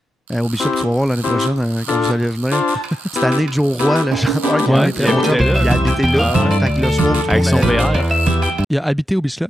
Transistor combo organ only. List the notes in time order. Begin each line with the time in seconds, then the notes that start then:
0.60 C4 E4 G4
1.24 C4 E4 G4
1.88 D4 F4 A4
2.52 D4 F4 C5 A5
3.15 B3 E4 G4
3.79 B3 E4 G4
4.43 B3 D4 G4
5.07 B3 D4 G4
5.70 C4 E4 G4
6.34 C4 E4 A4
6.98 D4 F4 A4
7.62 D4 F4 G4
8.26 B3 E4 G4